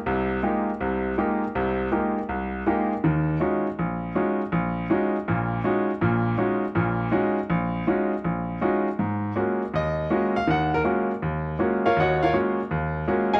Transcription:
0.06 0.38 C2 medium
0.06 0.38 C3 medium
0.43 0.69 G#3 medium
0.43 0.69 A#3 soft
0.43 0.69 D#4 soft
0.43 0.69 F4 soft
0.43 0.69 G4 medium
0.80 1.12 C2 medium
0.80 1.12 C3 medium
1.18 1.43 G#3 medium
1.18 1.43 A#3 soft
1.18 1.43 D#4 soft
1.18 1.43 F4 medium
1.18 1.44 G4 medium
1.55 1.87 C2 medium
1.55 1.87 C3 medium
1.92 2.17 G#3 soft
1.92 2.18 A#3 soft
1.92 2.18 D#4 soft
1.92 2.18 F4 soft
1.92 2.18 G4 medium
2.29 2.61 C2 medium
2.66 2.92 G#3 medium
2.66 2.92 A#3 soft
2.66 2.92 D#4 soft
2.66 2.92 F4 soft
2.66 2.92 G4 medium
3.04 3.36 D#2 medium
3.04 3.36 D#3 medium
3.40 3.66 G#3 medium
3.40 3.66 C#4 soft
3.40 3.66 D#4 soft
3.40 3.66 F4 soft
3.40 3.66 F#4 medium
3.79 4.10 A#1 medium
4.15 4.41 G#3 medium
4.15 4.41 C#4 soft
4.15 4.41 D#4 soft
4.15 4.41 F4 soft
4.15 4.41 F#4 medium
4.52 4.84 A#1 medium
4.90 5.15 G#3 medium
4.90 5.15 C#4 soft
4.90 5.16 D#4 medium
4.90 5.16 F4 soft
4.90 5.16 F#4 medium
5.28 5.59 A#1 medium
5.28 5.59 A#2 medium
5.64 5.90 G#3 medium
5.64 5.90 C#4 soft
5.64 5.90 D#4 medium
5.64 5.90 F4 soft
5.64 5.90 F#4 medium
6.01 6.33 A#1 medium
6.01 6.33 A#2 medium
6.38 6.64 G#3 medium
6.38 6.64 C#4 soft
6.38 6.64 D#4 medium
6.38 6.64 F4 soft
6.38 6.64 F#4 medium
6.75 7.07 A#1 medium
6.75 7.07 A#2 medium
7.12 7.38 G#3 medium
7.12 7.38 C#4 medium
7.12 7.38 D#4 medium
7.12 7.38 F4 medium
7.12 7.38 F#4 medium
7.50 7.82 A#1 medium
7.87 8.13 G#3 medium
7.87 8.13 C#4 soft
7.87 8.13 D#4 soft
7.87 8.13 F4 medium
7.87 8.13 F#4 medium
8.24 8.56 A#1 medium
8.61 8.87 G#3 medium
8.61 8.87 C#4 medium
8.61 8.87 D#4 medium
8.61 8.88 F4 medium
8.61 8.87 F#4 medium
8.99 9.31 G#2 medium
9.36 9.62 G#3 medium
9.36 9.62 A#3 soft
9.36 9.62 C#4 soft
9.36 9.62 F4 soft
9.36 9.62 F#4 medium
9.74 10.06 D#2 medium
9.74 10.32 D#5 medium
10.10 10.36 G#3 medium
10.10 10.36 A#3 soft
10.10 10.36 C#4 soft
10.10 10.37 F4 soft
10.10 10.36 F#4 medium
10.36 10.48 F5 medium
10.47 10.80 D#2 medium
10.47 10.80 D#3 medium
10.47 10.73 F#5 medium
10.74 10.81 A#4 medium
10.84 11.11 G#3 medium
10.84 11.10 A#3 soft
10.84 11.11 C#4 soft
10.84 11.11 F4 soft
10.84 11.11 F#4 medium
11.22 11.55 D#2 medium
11.59 11.85 G#3 medium
11.59 11.85 A#3 soft
11.59 11.85 C#4 soft
11.59 11.85 F4 soft
11.59 11.86 F#4 medium
11.86 11.97 F4 medium
11.86 11.97 A#4 medium
11.86 11.97 C#5 medium
11.86 11.97 F5 medium
11.97 12.29 D#2 medium
11.97 12.22 F#4 medium
11.97 12.22 D#5 medium
11.97 12.22 F#5 medium
12.01 12.22 C#5 medium
12.23 12.32 F4 medium
12.23 12.35 A#4 medium
12.23 12.35 C#5 medium
12.23 12.34 F5 medium
12.33 12.59 G#3 medium
12.33 12.59 A#3 soft
12.33 12.60 C#4 soft
12.33 12.60 F4 soft
12.33 12.60 F#4 medium
12.71 13.03 D#2 medium
13.08 13.34 G#3 medium
13.08 13.34 A#3 soft
13.08 13.34 C#4 soft
13.08 13.34 F4 medium
13.08 13.34 F#4 medium
13.34 13.39 G#4 medium
13.34 13.39 D#5 medium
13.34 13.39 F5 medium
13.34 13.39 G#5 medium

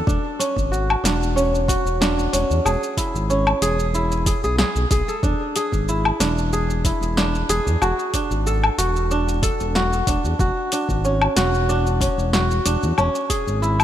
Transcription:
0.00 0.57 F#4 medium
0.00 1.07 A4 loud
0.07 0.19 E1 loud
0.07 0.45 D4 medium
0.07 kick loud
0.07 shaker soft
0.39 1.10 C#4 medium
0.39 open hi-hat medium
0.39 shaker medium
0.57 0.96 G#1 medium
0.57 kick medium
0.57 shaker soft
0.72 1.68 F#4 medium
0.72 shaker soft
0.90 low woodblock medium
1.04 1.76 E1 medium
1.04 1.42 D4 medium
1.04 snare medium
1.04 open hi-hat medium
1.04 shaker medium
1.23 shaker soft
1.36 2.07 C#4 medium
1.36 shaker soft
1.55 shaker soft
1.68 3.15 F#4 loud
1.68 kick loud
1.68 open hi-hat medium
1.68 shaker medium
1.86 2.17 E1 loud
1.86 shaker soft
2.01 2.39 D4 medium
2.01 snare medium
2.01 shaker soft
2.18 2.28 E1 medium
2.18 shaker soft
2.33 2.44 E1 medium
2.33 3.29 C#4 medium
2.33 open hi-hat medium
2.33 shaker medium
2.50 2.60 E2 medium
2.50 shaker soft
2.65 2.77 E1 loud
2.65 3.62 G#4 medium
2.65 low woodblock medium
2.65 shaker soft
2.83 shaker soft
2.97 3.94 E4 medium
2.97 kick medium
2.97 open hi-hat medium
2.97 shaker medium
3.15 3.54 G#1 loud
3.15 shaker soft
3.30 5.04 C#4 medium
3.30 shaker soft
3.47 low woodblock medium
3.62 4.34 E1 medium
3.62 4.27 G#4 loud
3.62 open hi-hat medium
3.62 shaker medium
3.80 shaker soft
3.94 5.51 E4 medium
3.94 shaker soft
4.12 shaker soft
4.26 4.44 G#4 medium
4.26 kick loud
4.26 open hi-hat medium
4.26 shaker medium
4.44 4.64 B1 loud
4.44 4.58 G#4 loud
4.44 shaker soft
4.58 4.91 G#4 loud
4.58 snare medium
4.58 shaker soft
4.76 4.86 B1 loud
4.76 shaker soft
4.91 5.02 B1 loud
4.91 5.14 G#4 loud
4.91 kick loud
4.91 open hi-hat medium
4.91 shaker medium
5.08 5.62 A4 medium
5.08 shaker soft
5.23 5.35 E1 loud
5.23 6.20 D4 medium
5.23 kick loud
5.23 shaker soft
5.56 6.53 G#4 loud
5.56 open hi-hat medium
5.56 shaker medium
5.72 6.12 G#1 medium
5.72 kick medium
5.72 shaker soft
5.89 6.85 E4 medium
5.89 shaker soft
6.05 low woodblock medium
6.20 6.92 E1 medium
6.20 7.17 D4 medium
6.20 snare medium
6.20 open hi-hat medium
6.20 shaker medium
6.38 shaker soft
6.53 7.49 G#4 medium
6.53 shaker soft
6.70 shaker soft
6.85 8.42 E4 medium
6.85 kick loud
6.85 open hi-hat medium
6.85 shaker medium
7.01 7.33 E1 loud
7.01 shaker soft
7.17 8.14 D4 medium
7.17 snare medium
7.17 shaker soft
7.34 7.44 E1 medium
7.34 shaker soft
7.49 7.60 E1 medium
7.49 8.53 G#4 loud
7.49 open hi-hat medium
7.49 shaker medium
7.67 7.77 E2 medium
7.67 shaker soft
7.82 7.93 E1 loud
7.82 8.78 F#4 medium
7.82 low woodblock medium
7.82 shaker soft
7.99 shaker soft
8.14 9.11 D4 medium
8.14 kick medium
8.14 open hi-hat medium
8.14 shaker medium
8.31 8.70 G#1 loud
8.31 shaker soft
8.47 9.42 A4 medium
8.47 shaker soft
8.64 low woodblock medium
8.78 9.51 E1 medium
8.78 9.75 F#4 medium
8.78 open hi-hat medium
8.78 shaker medium
8.96 shaker soft
9.11 10.07 D4 medium
9.11 shaker soft
9.29 shaker soft
9.43 10.75 A4 loud
9.43 kick loud
9.43 open hi-hat medium
9.43 shaker medium
9.60 9.92 E1 loud
9.60 shaker soft
9.75 10.40 F#4 loud
9.75 snare medium
9.75 shaker soft
9.92 10.02 E1 medium
9.92 shaker soft
10.07 10.18 E1 medium
10.07 10.72 D4 medium
10.07 kick loud
10.07 open hi-hat medium
10.07 shaker medium
10.24 10.34 E2 medium
10.24 shaker soft
10.39 10.51 E1 loud
10.39 11.36 F#4 medium
10.39 kick loud
10.39 shaker soft
10.72 11.11 D4 medium
10.72 open hi-hat medium
10.72 shaker medium
10.89 11.28 G#1 loud
10.89 kick medium
10.89 shaker soft
11.05 11.75 C#4 medium
11.05 shaker soft
11.22 low woodblock medium
11.36 12.09 E1 medium
11.36 12.33 F#4 loud
11.36 snare medium
11.36 open hi-hat loud
11.36 shaker medium
11.54 shaker soft
11.69 12.07 D4 medium
11.69 shaker soft
11.87 shaker soft
12.01 12.71 C#4 medium
12.01 kick loud
12.01 open hi-hat loud
12.01 shaker medium
12.18 12.50 E1 loud
12.18 shaker soft
12.33 13.80 F#4 medium
12.33 snare medium
12.33 shaker soft
12.50 12.60 E1 medium
12.50 shaker soft
12.65 12.77 E1 medium
12.65 13.04 D4 medium
12.65 open hi-hat medium
12.65 shaker medium
12.83 12.93 E2 medium
12.83 shaker soft
12.98 13.09 E1 loud
12.98 13.84 C#4 medium
12.98 low woodblock medium
12.98 shaker soft
13.15 shaker soft
13.30 13.84 G#4 loud
13.30 kick medium
13.30 open hi-hat medium
13.30 shaker medium
13.47 13.84 G#1 loud
13.47 shaker soft
13.62 13.84 E4 medium
13.62 shaker soft
13.80 low woodblock medium
13.80 shaker soft

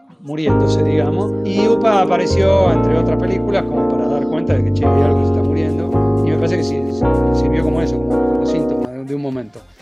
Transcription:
0.46 1.57 G#1 medium
0.46 1.36 G#3 medium
0.46 1.36 C4 medium
0.46 1.37 D#4 medium
0.46 1.37 G4 medium
0.46 1.37 A#4 medium
1.56 2.25 A#1 medium
1.56 2.45 G#3 medium
1.56 2.45 C4 medium
1.56 2.46 D#4 medium
1.56 1.93 G4 medium
1.56 1.94 A#4 medium
1.94 2.10 G#4 soft
2.12 2.28 A#4 medium
2.30 2.62 F1 medium
2.30 2.47 C5 medium
2.49 2.82 D#5 medium
2.65 4.43 A#1 medium
2.65 3.54 A#3 medium
2.65 3.55 C4 medium
2.65 3.55 D4 medium
2.65 3.55 F4 medium
2.65 2.73 G#4 medium
2.75 3.59 A4 medium
3.74 4.63 A#3 medium
3.74 4.63 C4 medium
3.74 4.64 D4 medium
3.74 4.64 F4 medium
3.74 4.65 A4 medium
4.49 4.80 G1 medium
4.83 5.89 F#1 medium
4.83 5.72 A#3 medium
4.83 5.73 C#4 medium
4.83 5.73 F4 medium
4.83 5.74 F#4 medium
4.87 5.74 G#4 medium
5.93 6.66 G#1 medium
5.93 6.82 A#3 medium
5.93 6.82 C#4 medium
5.93 6.82 F4 medium
5.93 6.83 F#4 medium
5.93 6.83 G#4 medium
6.66 6.98 F#1 medium
7.01 8.80 B1 loud
7.01 7.90 B3 medium
7.01 7.91 C#4 medium
7.01 7.91 D#4 medium
7.01 7.92 F#4 medium
7.01 7.92 A#4 medium
8.10 8.85 B3 medium
8.10 8.85 C#4 medium
8.10 8.85 D#4 medium
8.10 8.85 F#4 medium
8.10 8.85 A#4 medium
8.48 8.81 D#5 medium

